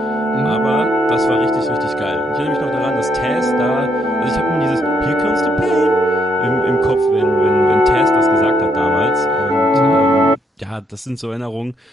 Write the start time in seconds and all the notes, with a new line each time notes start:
Already playing: D2 A3 A4 F#5 A5
0.83 E4
1.64 D4 A4 F#5 A5
2.45 D2 C#4 A4 G5 A5
3.25 B3
4.02 E2 A3 A4 G5 A5
4.42 E4
4.81 F#2 D4 A4 F#5 A5
5.66 A4 F#5 A5
6.43 E2 G4
7.19 D2 F#4 A4 F#5 A5
7.96 E4
8.72 D4 A4 F#5 A5
9.49 A2 C#4 A4 E5 A5